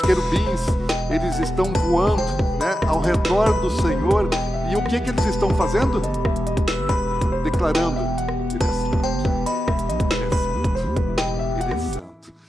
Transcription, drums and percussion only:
0.04 kick loud
0.04 closed hi-hat medium
0.04 crash loud
0.36 kick loud
0.36 closed hi-hat medium
0.68 kick medium
0.68 closed hi-hat medium
0.89 cross-stick loud
0.89 snare loud
0.89 closed hi-hat medium
1.32 closed hi-hat medium
1.43 cross-stick medium
1.64 closed hi-hat medium
1.75 kick loud
1.75 closed hi-hat medium
2.07 kick loud
2.39 kick medium
2.61 closed hi-hat medium
2.82 kick loud
2.82 cross-stick loud
2.93 closed hi-hat medium
3.04 closed hi-hat medium
3.14 kick loud
3.14 closed hi-hat medium
3.25 snare loud
3.25 closed hi-hat medium
3.46 kick loud
3.46 closed hi-hat medium
3.79 kick loud
3.79 closed hi-hat medium
4.11 kick medium
4.11 closed hi-hat medium
4.32 cross-stick loud
4.32 snare loud
4.32 closed hi-hat medium
4.75 closed hi-hat medium
4.86 cross-stick medium
5.07 closed hi-hat medium
5.18 kick loud
5.18 closed hi-hat medium
5.50 kick loud
5.82 kick medium
6.04 closed hi-hat medium
6.14 closed hi-hat medium
6.25 kick loud
6.25 cross-stick loud
6.36 closed hi-hat medium
6.47 closed hi-hat medium
6.57 kick loud
6.57 closed hi-hat medium
6.68 snare loud
6.68 closed hi-hat medium
6.89 kick loud
6.89 closed hi-hat medium
7.21 kick loud
7.21 closed hi-hat medium
7.54 kick medium
7.54 closed hi-hat medium
7.75 cross-stick medium
7.75 snare loud
7.75 closed hi-hat medium
8.18 closed hi-hat medium
8.29 cross-stick medium
8.50 closed hi-hat medium
8.61 kick loud
8.61 closed hi-hat medium
8.93 kick loud
9.25 kick medium
9.46 closed hi-hat medium
9.68 kick loud
9.68 cross-stick loud
9.79 closed hi-hat medium
9.90 closed hi-hat medium
10.00 kick loud
10.00 closed hi-hat medium
10.11 snare loud
10.11 closed hi-hat medium
10.32 kick loud
10.32 closed hi-hat medium
10.64 kick loud
10.64 closed hi-hat medium
10.96 kick medium
10.96 closed hi-hat medium
11.18 cross-stick loud
11.18 snare loud
11.18 closed hi-hat medium
11.61 closed hi-hat medium
11.71 cross-stick medium
11.93 closed hi-hat medium

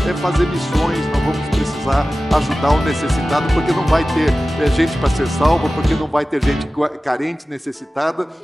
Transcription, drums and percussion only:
0.16 closed hi-hat medium
0.16 tambourine medium
0.25 tambourine soft
0.36 kick loud
0.36 closed hi-hat medium
0.36 tambourine soft
0.45 tambourine soft
0.54 closed hi-hat medium
0.54 tambourine medium
0.73 kick loud
0.73 snare loud
0.73 closed hi-hat medium
0.73 tambourine loud
0.93 closed hi-hat medium
0.93 tambourine medium
1.14 kick loud
1.14 closed hi-hat medium
1.14 tambourine soft
1.23 tambourine medium
1.34 closed hi-hat medium
1.52 kick loud
1.52 snare loud
1.52 closed hi-hat loud
1.52 tambourine loud
1.73 closed hi-hat medium
1.73 tambourine medium
1.92 kick loud
1.92 closed hi-hat medium
1.92 tambourine soft
2.02 tambourine soft
2.11 closed hi-hat medium
2.11 tambourine medium
2.31 kick loud
2.31 snare loud
2.31 closed hi-hat loud
2.31 tambourine loud
2.42 tambourine soft
2.50 closed hi-hat medium
2.50 tambourine medium
2.70 kick loud
2.70 closed hi-hat medium
2.70 tambourine soft
2.81 tambourine medium
2.89 closed hi-hat medium
3.09 kick loud
3.09 closed hi-hat medium
3.09 tambourine medium
3.19 tambourine soft
3.29 closed hi-hat medium
3.29 tambourine medium
3.39 tambourine soft
3.49 kick loud
3.49 closed hi-hat medium
3.49 tambourine soft
3.58 tambourine soft
3.68 closed hi-hat medium
3.68 tambourine medium
3.87 kick loud
3.87 closed hi-hat loud
3.87 tambourine loud
3.97 tambourine soft
4.08 closed hi-hat medium
4.08 tambourine medium
4.27 kick loud
4.27 closed hi-hat medium
4.27 tambourine soft
4.38 tambourine medium
4.48 closed hi-hat medium
4.56 tambourine soft
4.66 kick loud
4.66 closed hi-hat medium
4.66 tambourine loud
4.76 tambourine soft
4.86 closed hi-hat medium
4.86 tambourine medium
4.96 tambourine soft
5.06 kick loud
5.06 closed hi-hat medium
5.06 tambourine soft
5.16 tambourine soft
5.25 closed hi-hat medium
5.25 tambourine medium
5.34 tambourine soft
5.44 kick loud
5.44 high tom medium
5.44 tambourine medium
5.64 floor tom medium
5.64 tambourine medium
5.83 kick loud
5.83 snare medium
5.83 tambourine medium
6.41 kick loud
6.41 crash medium
6.41 tambourine medium

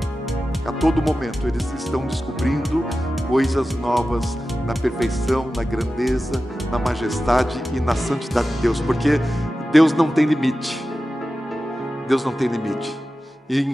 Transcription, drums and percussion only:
0.02 kick loud
0.02 closed hi-hat medium
0.28 closed hi-hat medium
0.55 kick loud
0.55 closed hi-hat medium
0.81 closed hi-hat medium
1.07 kick loud
1.07 closed hi-hat medium
1.34 closed hi-hat medium
1.60 kick loud
1.60 closed hi-hat medium
1.86 closed hi-hat medium
2.12 kick loud
2.12 closed hi-hat medium
2.39 closed hi-hat medium
2.65 kick loud
2.65 closed hi-hat medium
2.92 closed hi-hat medium
3.18 kick loud
3.18 closed hi-hat medium
3.44 closed hi-hat medium
3.70 kick loud
3.70 closed hi-hat medium
3.97 closed hi-hat medium
4.23 kick loud
4.23 closed hi-hat medium
4.49 closed hi-hat medium
4.76 kick loud
4.76 closed hi-hat medium
5.02 closed hi-hat medium
5.28 kick loud
5.28 closed hi-hat medium
5.55 closed hi-hat medium
5.81 kick loud
5.81 closed hi-hat medium
6.07 closed hi-hat medium
6.34 kick loud
6.34 closed hi-hat medium
6.60 closed hi-hat medium
6.86 kick loud
6.86 closed hi-hat medium
7.13 closed hi-hat medium
7.39 kick loud
7.39 closed hi-hat medium
7.65 closed hi-hat medium
7.91 kick loud
7.91 snare medium
8.31 kick loud
8.31 crash medium

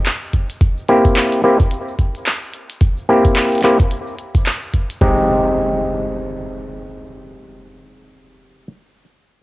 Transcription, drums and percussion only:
0.06 clap loud
0.06 closed hi-hat medium
0.06 shaker medium
0.22 shaker soft
0.33 kick medium
0.33 closed hi-hat medium
0.49 closed hi-hat soft
0.49 shaker medium
0.61 kick loud
0.61 closed hi-hat medium
0.61 shaker medium
0.78 shaker soft
0.89 closed hi-hat soft
1.05 kick loud
1.05 closed hi-hat soft
1.05 shaker medium
1.16 clap loud
1.16 shaker medium
1.32 closed hi-hat medium
1.32 shaker soft
1.60 kick medium
1.60 closed hi-hat soft
1.60 shaker medium
1.71 closed hi-hat medium
1.71 shaker medium
1.88 shaker soft
1.99 kick medium
1.99 closed hi-hat soft
2.15 closed hi-hat soft
2.15 shaker medium
2.26 clap loud
2.26 closed hi-hat medium
2.26 shaker medium
2.42 shaker soft
2.54 closed hi-hat medium
2.70 closed hi-hat medium
2.70 shaker medium
2.81 kick loud
2.81 closed hi-hat medium
2.81 shaker medium
2.97 shaker soft
3.24 kick loud
3.24 closed hi-hat medium
3.24 shaker medium
3.36 clap loud
3.36 shaker medium
3.52 closed hi-hat soft
3.52 shaker soft
3.55 closed hi-hat soft
3.58 closed hi-hat soft
3.61 clap medium
3.61 closed hi-hat medium
3.64 closed hi-hat soft
3.80 kick loud
3.80 closed hi-hat soft
3.80 shaker medium
3.91 closed hi-hat medium
3.91 shaker medium
4.07 shaker soft
4.19 closed hi-hat soft
4.35 kick medium
4.35 closed hi-hat soft
4.35 shaker medium
4.46 clap loud
4.46 closed hi-hat medium
4.46 shaker medium
4.62 shaker soft
4.74 kick medium
4.74 closed hi-hat medium
4.90 closed hi-hat medium
4.90 shaker medium
5.01 kick loud

